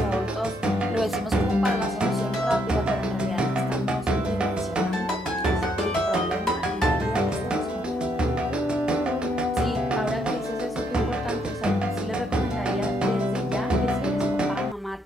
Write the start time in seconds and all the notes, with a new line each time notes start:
Already playing: A2 A4 C5
0.11 A3 C4 F4 A4 C5 D5, pandeiro, tamborim, maracas
0.28 pandeiro
0.43 A4 C5 D5, pandeiro, maracas, surdo
0.62 G2 F3 B3 D4 G4 B4 F5, pandeiro, tamborim, maracas, surdo
0.80 F3 B3 D4 G4 B4 F5, pandeiro, tamborim, maracas
0.96 muted cavaquinho stroke, pandeiro, surdo
1.13 pandeiro, tamborim, maracas, surdo
1.31 G2 D3 F3 B3 D4 G4 B4 F5, pandeiro, tamborim, maracas, surdo
1.49 G3 G4 B4 F5, pandeiro, maracas
1.65 F3 B3 D4 G4 B4 F5 G5, pandeiro, tamborim
1.81 G4 B4 F5, pandeiro, maracas, surdo
2.00 C3 G3 B3 E4 B4 C5 E5, pandeiro, tamborim, maracas, surdo
2.18 B4 C5 E5, pandeiro, maracas
2.34 E5, muted cavaquinho stroke, pandeiro, maracas
2.50 G3 B3 E4 B4 C5 E5, pandeiro, maracas, surdo
2.68 G2 C3 E4 B4 C5 E5, pandeiro, tamborim, maracas, surdo
2.86 G3 E4 B4 C5 E5, pandeiro, tamborim, maracas
3.03 pandeiro
3.19 B4 C5 E5, pandeiro, maracas, surdo
3.37 C3 E4 B4 C5 E5, pandeiro, tamborim, maracas, surdo
3.55 G3 B3 E4 B4 C5 E5, pandeiro, tamborim, maracas
3.71 muted cavaquinho stroke, pandeiro, maracas, surdo
3.88 pandeiro, tamborim, maracas, surdo
4.07 G2 C3 G3 B3 E4 B4 C5 E5, pandeiro, tamborim, maracas, surdo
4.24 G2 B4 C5 E5, pandeiro, maracas
4.40 G3 B3 E4 B4 C5 E5, pandeiro, tamborim
4.56 B4 C5 E5, pandeiro, maracas, surdo
4.75 F#2 F#3 C4 E4 A4 C5 F#5, pandeiro, tamborim, maracas, surdo
4.93 A4 C5 F#5 A5, pandeiro, maracas
5.09 B5, muted cavaquinho stroke, pandeiro, maracas
5.26 C4 E4 A4 C5 F#5 G#5, pandeiro, maracas, surdo
5.44 F#2 F#3 E4 A4 C5 F#5 A5, pandeiro, tamborim, maracas, surdo
5.62 A4 C5 F#5, pandeiro, tamborim, maracas
5.78 C4 E4 A4 D5, pandeiro, maracas
5.94 A4 C5 E5 F#5, pandeiro, maracas, surdo
6.13 F2 F3 A3 D#4 F4 G4 A4 C5 D#5, pandeiro, tamborim, maracas, surdo
6.31 A4 C5 D#5 G5, pandeiro, tamborim, maracas
6.47 B5, muted cavaquinho stroke, pandeiro, maracas, surdo
6.63 A3 D#4 G4 G#5, pandeiro, tamborim, maracas, surdo
6.82 F2 C3 F4 A4 C5 D#5 A5, pandeiro, tamborim, maracas, surdo
7.00 A2 A4 C5 D#5, pandeiro, maracas
7.15 G2 G3 A3 D#4 F4 G4 A4 C5 D#5, pandeiro, tamborim, maracas
7.32 F2 A4 C5 D#5, pandeiro, maracas, surdo
7.43 B3
7.50 E2 E3 A3 B3 D4 G4 B4 E5, pandeiro, tamborim, maracas, surdo
7.68 G4 B4 E5, pandeiro, maracas
7.84 B3 D4 G4, muted cavaquinho stroke, pandeiro
8.01 G4 B4 E5, pandeiro, maracas, surdo
8.19 E2 B2 D4 G4 B4 E5, pandeiro, tamborim, maracas, surdo
8.37 B3 D4 G4 B4 E5, pandeiro, tamborim, maracas
8.53 D4, pandeiro
8.69 G4 B4 E5, pandeiro, maracas, surdo
8.88 E2 E3 B3 D4 G4 B4 E5, pandeiro, tamborim, maracas, surdo
9.06 C4 G4 B4 E5, pandeiro, tamborim, maracas
9.22 B3 D4 G4, muted cavaquinho stroke, pandeiro
9.38 pandeiro, tamborim, maracas, surdo
9.57 E2 B2 D4 G4 B4 E5, pandeiro, tamborim, maracas, surdo
9.75 C#3 B3 G4 B4 E5, pandeiro, maracas
9.91 A3 D4 G4 B4 E5, pandeiro, tamborim
10.07 G4 B4 E5, pandeiro, maracas, surdo
10.26 D3 A3 C4 F4 A4 C5 D5, pandeiro, tamborim, maracas, surdo
10.44 A4 C5 D5, pandeiro, maracas
10.59 muted cavaquinho stroke, pandeiro, maracas
10.76 A3 C4 F4 A4 C5 D5, pandeiro, maracas, surdo
10.95 A2 D3 F4 A4 C5 D5, pandeiro, tamborim, maracas, surdo
11.13 A3 C4 F4 A4 C5 D5, pandeiro, tamborim, maracas
11.28 pandeiro, maracas
11.45 A4 C5 D5, pandeiro, maracas, surdo
11.64 G2 F3 B3 D4 G4 B4 F5, pandeiro, tamborim, maracas, surdo
11.81 F3 B3 D4 G4 B4 F5, pandeiro, tamborim, maracas
11.97 muted cavaquinho stroke, pandeiro, maracas
12.14 pandeiro, tamborim, maracas, surdo
12.32 G2 D3 F3 B3 D4 G4 B4 F5, pandeiro, tamborim, maracas, surdo
12.50 B2 G4 B4 F5, pandeiro, maracas
12.66 F3 G3 B3 D4 G4 B4 F5, pandeiro, tamborim, maracas
12.82 G4 B4 F5, pandeiro, maracas, surdo
13.01 C3 G3 B3 E4 B4 C5 E5, pandeiro, tamborim, maracas, surdo
13.19 B4 C5 E5, pandeiro, maracas
13.34 B3, muted cavaquinho stroke, pandeiro, maracas
13.52 B4 C5 E5, pandeiro, maracas, surdo
13.70 G2 C3 G3 B3 E4 B4 C5 E5, pandeiro, tamborim, maracas, surdo
13.88 B4 C5 E5, pandeiro, tamborim, maracas
14.03 G3 B3 D4 E4, pandeiro
14.20 B4 C5 E5, pandeiro, maracas, surdo
14.39 C3 G3 B3 E4 B4 C5 E5, pandeiro, tamborim, maracas, surdo
14.56 C4 B4 C5 E5, pandeiro, tamborim, maracas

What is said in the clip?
adultos lo decimos como para la solución rápida, pero en realidad no estamos dimensionando el problema y la herida que estamos generando en el niño. Sí, ahora que dices eso, qué importante, o sea, sí les recomendaría desde ya que si eres papá, mamá,